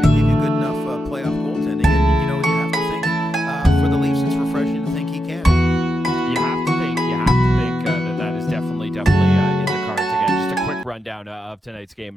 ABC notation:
X:1
M:3/4
L:1/8
Q:1/4=100
K:A
V:1 name="Mandolin"
e4- e z | a2 c' b a g | f4- f z | c'2 b b c' b |
b2 f3 z | a2 b a a g |]
V:2 name="Fiddle"
A,4- A, z | E2 A G E E | C4- C z | F2 F G F G |
F2 B,3 z | F2 F F F E |]
V:3 name="Steel-string acoustic guitar"
[D,E,A,DF]2 [E,A,DF]2 [E,A,DF] [A,DF] | [C,E,A,CA]2 [E,A,C]2 [E,A,CA]2 | [C,E,A,CA]2 [E,A,CA] [A,CA] [E,A,CA]2 | [E,B,EF]2 [E,B,EF] [B,EF] [E,B,EF]2 |
[E,B,EF]2 [E,B,EF] [B,EF] [E,B,EF]2 | [F,,C,F,A,CF]2 [F,A,CF]2 [F,A,CF]2 |]
V:4 name="Upright bass" clef=bass
A,,, z4 z | C,, z4 z | E,, z4 z | E,, z4 z |
B,,, z4 z | F,, z4 z |]